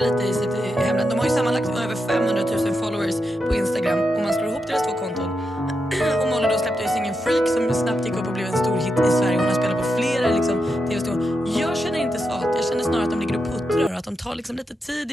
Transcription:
Already playing: B2 G#4 B4
0.36 G#3
0.77 B2 C#5
1.21 B2 D#4 B4
1.65 F#3
2.09 B3 E4 C#5
2.53 A2
2.98 E3
3.41 B3 B4
3.86 E3 D#5
4.29 E5
4.72 A4 F#5
5.15 F#2
5.57 C#3
5.99 A3 D#5
6.42 C#4 E5
6.85 F#5
7.26 E4 B4
7.69 B2
8.12 F#3
8.53 B2 A4
8.96 B2 D#4 B4
9.39 F#3 D#5
9.82 B3 B4
10.24 E2 G#4 E5
10.67 B2
11.11 E3
11.55 G#3
11.99 E5
12.20 F#5
12.41 G#4 B4 G#5
12.85 E2
13.29 B2
13.69 E3 G#4

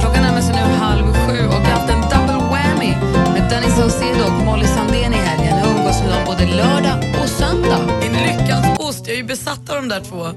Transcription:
Already playing: C2 C3 C4
0.02 F4 F5
0.14 F3 A3 C4 F4 C5 A5
0.27 F4 F5
0.39 F2 F4
0.53 C4 G5
0.64 F3 A3 C4 F4 C5 A5
0.77 C4 F4
0.89 C2 A2 F4
1.02 F4
1.14 A#2 C4 F4 C5 A5
1.27 F4
1.39 C2 C3 E4
1.51 G4 E5
1.63 E3 G3 C4 E4 A#4 C5 D5 G5
1.76 C4 E4 F5
1.88 D2 G2 A#4 E5
2.02 C4 F5
2.13 E2 E3 G3 C4 E4 G4 C5 G5
2.26 C4 E4 G#5
2.39 F2 F4 A5
2.52 F4
2.64 F3 A3 C4 F4 C5 A5
2.76 C4 F4 F5
2.88 C2 C3 F4 E5
3.01 C4 G4
3.13 F3 A3 C4 F4 C5 A5
3.26 C4 F5
3.38 A#1 A#2 F4 E5
3.52 A#3 D5
3.63 G1 F3 A#3 C4 F4 A#4 C5 A#5
3.76 F4 A#4
3.88 A1 F2 F4 C5
4.01 F4 A#4
4.13 A#1 F3 A#3 C4 F4 A#4 C5 A#5
4.27 A#4 D5
4.38 C2 C3 C4 E5
4.52 G4 F5
4.63 E3 G3 C4 E4 C5 D5 G5
4.75 C4 E4 A#4 C#5
4.88 G1 A#2 C4 C5
5.02 G3
5.13 C3 C4 E4 C5 G5
5.26 A#4 E5
5.38 D2 D3 D4 F5
5.51 D4 G5
5.63 D3 A3 D4 F4 D5 A5
5.76 F4 F#5
5.88 A1 A2 C4 G5
5.93 D4
6.01 F4 A#4
6.12 G2 A3 F4 D5 A5
6.26 D4 F5
6.38 F2 C4 E5
6.51 F4 C5
6.63 F3 A3 C4 F4 C5 D5 A5
6.76 F4 E5
6.88 C2 G2 C4 F5
7.01 F3 E5
7.13 A2 C4 F4 C5 D5 A5
7.26 F4 C#5
7.38 A#1 A#2 F4 C5
7.51 A#3 F4
7.63 F3 A#3 C4 F4 A#4 C5 A#5
7.76 A#3 D5
7.88 F2 A2 A#4 C5
8.02 A#3 D5
8.13 A#2 F3 A#3 F4 C5 E5 A#5
8.27 F4 F5
8.38 C2 C3 C4 E5
8.51 G4 F5
8.63 E3 G3 C4 E4 C5 G5

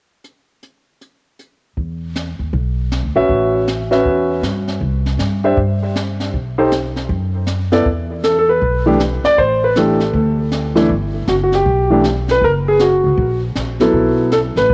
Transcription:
0.24 closed hi-hat
0.63 closed hi-hat
1.01 closed hi-hat
1.39 closed hi-hat
1.77 E2, brush sweep, kick
2.16 snare, hi-hat pedal
2.39 D#2
2.53 B1, brush sweep, kick
2.92 snare, hi-hat pedal
3.03 D2
3.15 A#1 C#4 F#4 B4 E5
3.29 A1, brush sweep, kick
3.68 snare, hi-hat pedal
3.91 C#4 F#4 B4 E5, snare
4.05 E2, brush sweep, kick
4.42 G2, snare, hi-hat pedal
4.68 snare
4.81 C2, brush sweep, kick
5.06 snare
5.18 G2, snare, hi-hat pedal
5.44 D4 G4 C5 E5
5.57 G2, brush sweep, kick
5.96 snare, hi-hat pedal
6.20 snare
6.34 B1, brush sweep, kick
6.58 D#4 G4 A4 C5
6.72 snare, hi-hat pedal
6.96 snare
7.09 F#2, brush sweep, kick
7.47 snare, hi-hat pedal
7.72 B3 E4 A4 D5, snare
7.85 E2, brush sweep, kick
8.24 A4, snare, hi-hat pedal
8.39 A4
8.49 B4
8.61 B1, brush sweep, kick
8.86 E3 A3 D4 G4
9.00 snare, hi-hat pedal
9.24 D5, muted upright bass stroke, snare
9.38 A1 C5, brush sweep, kick
9.64 B4
9.76 E3 A3 D4 G4 A4, snare, hi-hat pedal
10.00 snare
10.13 D2, brush sweep, kick
10.52 snare, hi-hat pedal
10.76 E3 A3 D4 E4, snare
10.89 G1, brush sweep, kick
11.28 F#1 F#4, snare, hi-hat pedal
11.44 F#4
11.52 G4, snare
11.66 B1, brush sweep, kick
11.90 E3 A3 D4 G4
12.04 snare, hi-hat pedal
12.28 B4, snare
12.42 F#1 A#4, brush sweep, kick
12.68 G#4
12.80 F#4, snare, hi-hat pedal
13.04 C#2
13.17 A#1, brush sweep, kick
13.56 A#1, snare, hi-hat pedal
13.80 F#3 B3 E4 A4, snare
13.93 B1, brush sweep, kick
14.32 A4, snare, hi-hat pedal
14.56 A1 B4, snare
14.69 F#1, brush sweep, kick

